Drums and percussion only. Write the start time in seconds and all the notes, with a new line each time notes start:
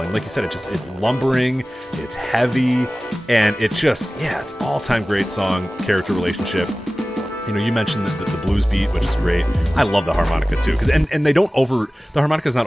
0.04 closed hi-hat
0.15 kick, snare, closed hi-hat
0.33 closed hi-hat
0.63 closed hi-hat
0.75 kick, snare, closed hi-hat
1.22 closed hi-hat
1.34 kick, snare, closed hi-hat
1.82 closed hi-hat
1.93 kick, snare, closed hi-hat
2.41 closed hi-hat
2.53 kick, snare, closed hi-hat
2.71 closed hi-hat
3.01 closed hi-hat
3.12 kick, snare, closed hi-hat
3.60 closed hi-hat
3.71 kick, snare, closed hi-hat
4.01 snare
4.19 closed hi-hat
4.31 kick, closed hi-hat
4.61 snare
4.79 closed hi-hat
4.91 kick, snare, closed hi-hat
5.09 closed hi-hat
5.20 snare
5.39 closed hi-hat
5.41 closed hi-hat
5.44 closed hi-hat
5.47 snare, closed hi-hat
5.50 kick, closed hi-hat
5.59 closed hi-hat
5.64 closed hi-hat
5.80 snare
5.98 closed hi-hat
6.09 kick, snare, closed hi-hat
6.12 snare
6.16 snare
6.19 snare
6.25 snare
6.28 snare
6.39 snare
6.58 snare, closed hi-hat
6.59 closed hi-hat
6.63 closed hi-hat
6.65 closed hi-hat
6.67 snare, closed hi-hat
6.69 kick, closed hi-hat
6.87 snare
6.99 snare
7.17 snare
7.88 snare
8.08 snare
8.27 snare
8.47 kick, closed hi-hat, crash
8.95 closed hi-hat
9.07 clap, closed hi-hat
9.54 kick, closed hi-hat
9.66 snare, closed hi-hat
9.84 closed hi-hat
10.14 closed hi-hat
10.25 clap, closed hi-hat
10.74 closed hi-hat
10.76 closed hi-hat
10.79 closed hi-hat
10.82 kick, snare, closed hi-hat
10.88 snare
10.91 snare
10.94 snare, closed hi-hat
11.00 snare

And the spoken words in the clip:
And like you said, it just it's lumbering, it's heavy, and it just yeah, it's all time great song character relationship. You know, you mentioned the, the, blues beat, which is great. I love the harmonica too, because and and they don't over the harmonica is not